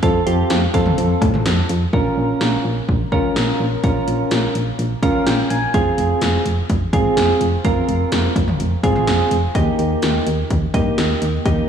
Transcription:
0.03 F2 C4 F4 A4, kick, closed hi-hat
0.27 F2 C4 F4 G4, closed hi-hat
0.50 F2, snare, closed hi-hat
0.74 F2 C4 F4 A4, kick, closed hi-hat
0.86 mid tom
0.98 F2, closed hi-hat
1.22 A2, kick, closed hi-hat, mid tom, cowbell
1.34 mid tom
1.46 F2, snare, closed hi-hat
1.69 F2, closed hi-hat
1.93 A#1 C#4 F4 A#4, kick
2.17 A#1
2.41 A#1, snare
2.65 A#1
2.89 A#1, kick
3.12 C#2 C#4 F4 A#4, kick
3.36 A#1, snare
3.60 A#1
3.84 A#1 C#4 F4 A#4, kick, closed hi-hat
4.07 A#1, closed hi-hat
4.31 A#1, snare, closed hi-hat
4.55 A#1, closed hi-hat
4.79 A#1, closed hi-hat
5.03 C#2 C#4 F4 A#4 F5, kick, closed hi-hat
5.26 A#1 G5, snare, closed hi-hat
5.50 A#1 G#5, closed hi-hat
5.74 F1 C4 F4 G#4, kick, closed hi-hat
5.98 F1, closed hi-hat
6.21 F1, snare, closed hi-hat
6.46 F1, closed hi-hat
6.70 F1, kick, closed hi-hat
6.93 G#1 C4 F4 G#4, kick, closed hi-hat
7.17 F1, snare, closed hi-hat
7.41 F1, closed hi-hat
7.65 F1 C4 F4 A#4, kick, closed hi-hat
7.88 F1, closed hi-hat
8.12 F1, snare, closed hi-hat
8.36 F1, kick, closed hi-hat
8.48 mid tom
8.60 F1, closed hi-hat
8.83 G#1 C4 F4 G#4, kick, closed hi-hat, mid tom
8.96 mid tom
9.07 F1, snare, closed hi-hat
9.31 F1, closed hi-hat
9.55 D#2 A#3 D#4 G4, kick, closed hi-hat
9.79 D#2, closed hi-hat
10.02 D#2, snare, closed hi-hat
10.27 D#2, closed hi-hat
10.50 D#2, kick, closed hi-hat
10.74 G2 A#3 D#4 G4, kick, closed hi-hat
10.98 D#2, snare, closed hi-hat
11.22 D#2, closed hi-hat
11.45 D#2 A#3 D#4 G4, kick, closed hi-hat

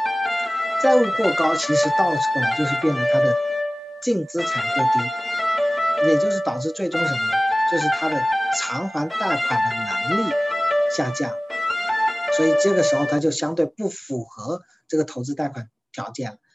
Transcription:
0.05 G5
0.25 F5
0.46 E5
0.84 D5
1.04 E5
1.24 F5
1.44 E5
1.63 D5
1.83 A5
2.42 G5
2.51 F5
2.81 D5
4.39 E5
4.58 F5
4.79 A5
4.99 F5
5.19 F5
5.39 E5
5.58 D5
5.77 E5
5.98 D5
6.94 F5
7.13 F5
7.33 G5
7.51 A5
7.81 G5
7.92 F5
8.12 A5
8.32 G5
8.53 F5
9.11 E5
9.30 F5
9.51 A5
9.71 F5
9.91 F5
10.11 E5
10.31 D5
10.51 E5
10.71 D5
11.51 E5
11.70 F5
11.89 A5
12.08 F5
12.28 D5

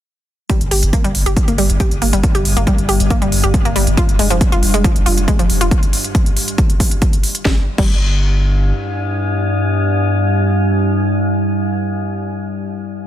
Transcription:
0.50 G2 G3, kick, closed hi-hat
0.61 G1, closed hi-hat
0.71 G1 G4, open hi-hat
0.83 G1, closed hi-hat
0.93 A#3, kick, closed hi-hat
1.04 G1 G3, closed hi-hat
1.15 G1, open hi-hat
1.26 G1 G4, closed hi-hat
1.37 kick, closed hi-hat
1.48 G1 A#3, closed hi-hat
1.58 G1 G3, open hi-hat
1.70 G1, closed hi-hat
1.80 G4, kick, closed hi-hat
1.91 G1, closed hi-hat
2.02 G1 A#3, open hi-hat
2.13 G1 G3, closed hi-hat
2.23 kick, closed hi-hat
2.35 G1 G4, closed hi-hat
2.45 G1, open hi-hat
2.57 G1 A#3, closed hi-hat
2.67 G3, kick, closed hi-hat
2.78 G1, closed hi-hat
2.89 G1 G4, open hi-hat
3.00 G1, closed hi-hat
3.10 A#3, kick, closed hi-hat
3.22 G1 G3, closed hi-hat
3.32 G1, open hi-hat
3.44 G1 G4, closed hi-hat
3.54 kick, closed hi-hat
3.65 G1 A#3, closed hi-hat
3.76 G1 G3, open hi-hat
3.87 G1, closed hi-hat
3.97 F4, kick, closed hi-hat
4.09 F1, closed hi-hat
4.19 F1 G#3, open hi-hat
4.30 F1 F3, closed hi-hat
4.41 kick, closed hi-hat
4.52 F1 F4, closed hi-hat
4.63 F1, open hi-hat
4.74 F1 G#3, closed hi-hat
4.84 F3, kick, closed hi-hat
4.96 F1, closed hi-hat
5.06 F1 F4, open hi-hat
5.17 F1, closed hi-hat
5.28 G#3, kick, closed hi-hat
5.39 F1 F3, closed hi-hat
5.50 F1, open hi-hat
5.61 F1 F4, closed hi-hat
5.71 kick, closed hi-hat
5.83 closed hi-hat
5.93 open hi-hat
6.04 closed hi-hat
6.15 kick, closed hi-hat
6.26 closed hi-hat
6.37 open hi-hat
6.48 closed hi-hat
6.58 kick, closed hi-hat
6.70 closed hi-hat
6.80 kick, open hi-hat
6.91 closed hi-hat
7.02 kick, closed hi-hat
7.13 closed hi-hat
7.23 open hi-hat
7.35 closed hi-hat
7.45 G1 G2 G3, kick, snare
7.78 G1 G3, kick, crash

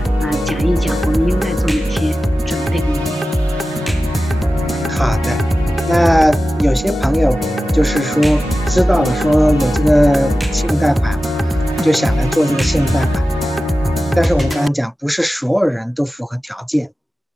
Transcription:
Already playing: B2 G#3 D#4 F#4 A#4 B4 G#5
0.05 G#1 A#2 G#3 D#4 A#4 B4 F#5, kick, shaker
0.20 high conga, shaker
0.32 G#3 D#4 A#4 B4 C#5, open hi-hat, high conga, shaker
0.48 cross-stick, high conga, shaker
0.60 kick, shaker
0.76 G#1, shaker
0.87 G#3 D#4 A#4 B4 C#5, open hi-hat, high conga, low conga, shaker
1.03 G#1, cross-stick, shaker
1.14 F#1, kick, shaker
1.30 G#1, shaker
1.41 G#3 D#4 A#4 B4 C5, cross-stick, open hi-hat, shaker
1.49 C#5
1.58 G#1, high conga, shaker
1.69 F#1, kick, clap, low conga, shaker
1.85 high conga, shaker
1.96 D#2 C#3 D#3 F#3 D#4 F#4 C#5 F5, cross-stick, open hi-hat, high conga, low conga, shaker
2.12 shaker
2.24 D#2, kick, shaker
2.39 high conga, shaker
2.50 D#3 D#4 F#4 C#5 F5, open hi-hat, high conga, shaker
2.67 D#2, cross-stick, high conga, shaker
2.78 kick, shaker
2.94 shaker
3.05 D#3 D#4 F#4 C#5 D#5, open hi-hat, high conga, low conga, shaker
3.22 cross-stick, shaker
3.33 kick, shaker
3.49 shaker
3.60 cross-stick, open hi-hat, shaker
3.76 high conga, shaker
3.87 D#2, kick, clap, low conga, shaker
4.03 high conga, shaker
4.15 D#2 C#4, open hi-hat, high conga, low conga, shaker
4.31 C#2, cross-stick, shaker
4.41 D#2 D#3 D#4 F#4 C#5 F5, kick, shaker
4.57 high conga, shaker
4.69 D#3 D#4 F#4 C#5 F5, open hi-hat, high conga, shaker
4.85 cross-stick, high conga, shaker
4.96 kick, shaker
5.12 D#2, shaker
5.23 D#3 D#4 F#4 C#5 F5, open hi-hat, high conga, low conga, shaker
5.32 F#5
5.39 D#2, cross-stick, shaker
5.51 C#2, kick, shaker
5.67 D#2, shaker
5.78 D#3 D#4 F#4 C#5 F5, cross-stick, open hi-hat, shaker
5.94 D#2, high conga, shaker
6.05 C#2 A#5, kick, low conga, shaker
6.21 cross-stick, high conga, shaker
6.33 D#2 F#5, cross-stick, open hi-hat, high conga, low conga, shaker
6.49 shaker
6.59 G#1 B2 G#3 D#4 F#4 A#4 B4 F#5, kick, shaker
6.75 high conga, shaker
6.87 G#3 D#4 A#4 B4 E5, open hi-hat, high conga, shaker
6.95 F#5
7.03 G#1, cross-stick, high conga, shaker
7.14 kick, shaker
7.31 shaker
7.41 G#2 G#3 D#4 A#4 B4 C#5, open hi-hat, high conga, low conga, shaker
7.58 cross-stick, shaker
7.69 kick, shaker
7.85 shaker
7.96 cross-stick, open hi-hat, shaker
8.12 high conga, shaker
8.24 G#1, kick, clap, low conga, shaker
8.40 high conga, shaker
8.51 G#1, open hi-hat, high conga, low conga, shaker
8.67 F#1, cross-stick, shaker
8.78 G#1 G#3 D#4 A#4 B4 F#5, kick, shaker
8.94 high conga, shaker
9.05 G#3 D#4 A#4 B4 F#5, open hi-hat, high conga, shaker
9.21 cross-stick, high conga, shaker
9.32 kick, shaker
9.49 G#1, shaker
9.59 G#3 D#4 A#4 B4 G#5, open hi-hat, high conga, low conga, shaker
9.76 G#1, cross-stick, shaker
9.87 F#1, kick, shaker
10.03 G#1, shaker
10.14 G#3 D#4 A#4 B4 D#5, cross-stick, open hi-hat, shaker
10.30 G#1, high conga, shaker
10.42 F#1, kick, clap, low conga, shaker
10.58 high conga, shaker
10.68 D#2 C#3 D#3 F#3 D#4 F#4 C#5 F5, cross-stick, open hi-hat, high conga, low conga, shaker
10.85 shaker
10.96 D#2, kick, shaker
11.12 high conga, shaker
11.23 D#3 D#4 F#4 C#5 F5, open hi-hat, high conga, shaker
11.39 D#2, cross-stick, high conga, shaker
11.51 kick, shaker
11.67 shaker
11.78 D#3 D#4 F#4 C#5 F5, open hi-hat, high conga, low conga, shaker
11.94 cross-stick, shaker
12.05 kick, shaker
12.21 shaker
12.33 cross-stick, open hi-hat, shaker
12.48 high conga, shaker
12.60 D#2, kick, clap, low conga, shaker
12.76 high conga, shaker
12.87 D#2, open hi-hat, high conga, low conga, shaker
13.03 C#2, cross-stick, shaker
13.14 D#2 D#3 D#4 F#4 C#5 G#5, kick, shaker
13.30 high conga, shaker
13.41 D#3 D#4 F#4 C#5 F5, open hi-hat, high conga, shaker
13.57 cross-stick, high conga, shaker
13.69 kick, shaker
13.85 D#2, shaker
13.96 D#3 D#4 F#4 C#5 F5, open hi-hat, high conga, low conga, shaker
14.12 D#2, cross-stick, shaker
14.23 C#2, kick, snare, shaker
14.39 D#2, snare, shaker
14.50 D#3 D#4 F#4 C#5 D#5, snare, open hi-hat, shaker

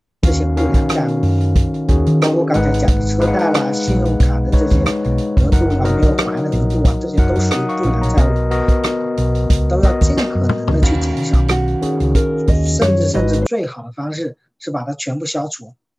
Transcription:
0.23 D#2 D#3 C#4 F#4 F5, kick, closed hi-hat
0.56 D#3 C#4 F#4 F5, closed hi-hat
0.74 kick, closed hi-hat
0.89 cross-stick, closed hi-hat
1.08 closed hi-hat
1.23 F#2, open hi-hat
1.41 closed hi-hat
1.55 kick, closed hi-hat
1.74 closed hi-hat
1.88 D#2 D#3 C#4 F#4 G#4, kick, closed hi-hat
2.06 D#3, closed hi-hat
2.21 cross-stick, closed hi-hat
2.54 G#1 G#3 D#4 B4 F#5, closed hi-hat
2.74 closed hi-hat
2.88 G#1, kick, closed hi-hat
3.19 G#3 D#4 B4 F5, closed hi-hat
3.28 F#5
3.39 closed hi-hat
3.54 cross-stick, closed hi-hat
3.73 closed hi-hat
3.87 A#1, closed hi-hat
4.05 closed hi-hat
4.20 B1, kick, closed hi-hat
4.52 G#3 D#4 B4 C#5, kick, closed hi-hat
4.70 D#2, kick, closed hi-hat
4.86 cross-stick, closed hi-hat
5.04 B1, closed hi-hat
5.18 closed hi-hat
5.37 F1, kick, closed hi-hat
5.51 F#1 F#3 D#4 A#4 F#5, kick, closed hi-hat
5.70 cross-stick, closed hi-hat
5.84 F#3 D#4 A#4 D#5, closed hi-hat
6.02 kick, closed hi-hat
6.18 cross-stick, closed hi-hat
6.37 closed hi-hat
6.52 A#1, closed hi-hat
6.70 closed hi-hat
6.85 kick, closed hi-hat
7.17 F#1 F#3 D#4 A#4 F#5, kick, closed hi-hat
7.35 F#2, closed hi-hat
7.51 F#5 D#6, cross-stick, closed hi-hat
7.69 F5 C#6, closed hi-hat
7.83 A#1, closed hi-hat
8.01 C#5 A#5, closed hi-hat
8.17 B1 B3 F#4 A#4 D#5, kick, closed hi-hat
8.36 closed hi-hat
8.50 B3 F#4 A#4 D#5, closed hi-hat
8.68 kick, closed hi-hat
8.83 cross-stick, closed hi-hat
9.17 B1, closed hi-hat
9.35 closed hi-hat
9.50 C#2, kick, closed hi-hat
9.83 B3 F#4 A#4 D#5, kick, closed hi-hat
10.01 D#2, kick, closed hi-hat
10.17 snare
10.35 F#2
10.49 mid tom
10.68 C#2, floor tom
10.82 D#2 D#3 C#4 F#4 F5, kick, crash
11.01 cross-stick, closed hi-hat
11.17 closed hi-hat
11.33 B1, kick, closed hi-hat
11.48 F#4, cross-stick, closed hi-hat
11.67 closed hi-hat
11.81 D#3 C#4 F#4 G#4, muted fingered electric bass stroke, closed hi-hat
12.00 C#2, closed hi-hat
12.15 A#4, kick, closed hi-hat
12.47 D#2 D#5, kick, closed hi-hat
12.66 closed hi-hat
12.81 F#2 C#5, cross-stick, closed hi-hat
13.00 closed hi-hat
13.14 G#1 G#3 D#4 F#4 B4 D#5, closed hi-hat
13.33 closed hi-hat
13.42 C5

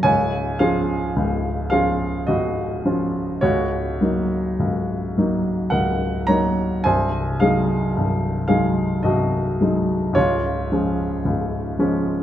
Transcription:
0.03 C#1 C#2 C#5 G#5
0.59 F3 C#4 F4 G#4 F5
1.16 C#1 C#2
1.70 F3 C#4 F4 G#4 F5
2.27 C#1 C#2 F#4 D#5
2.85 F3 C#4 F4
3.41 C#1 C#2 F#4 C#5
4.01 F#3 A#3 D#4
4.60 C#1 C#2
5.18 F#3 A#3 D#4
5.70 C#1 C#2 A#4 F#5
6.27 F#3 A#3 D#4 C#5 A#5
6.84 C1 C2 C5 G#5
7.40 F#3 G#3 D#4 G#4 F5
7.97 C1 C2
8.48 F#3 G#3 D#4 G#4 F5
9.03 C1 C2 F#4 D#5
9.61 F#3 G#3 D#4
10.13 C#1 C#2 F4 C#5
10.72 F3 G#3 C#4
11.25 C#1 C#2
11.79 F3 G#3 C#4

